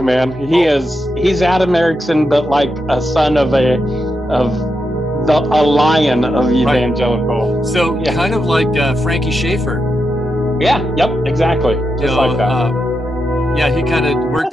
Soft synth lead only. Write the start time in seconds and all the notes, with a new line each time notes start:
0.06 G#4
2.44 A#4
3.65 G#4
4.85 G#4
6.05 A#4
7.23 G#4
8.42 G#4
9.62 G#4
10.81 A4
11.99 B4
13.23 B4
13.82 F#4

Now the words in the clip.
man he Oh. is he's adam ericksen but like a son of a of the a lion of evangelical So Yeah. kind of like uh, Frankie Schaeffer. yeah yep exactly You just know, like that uh, yeah, he kind of worked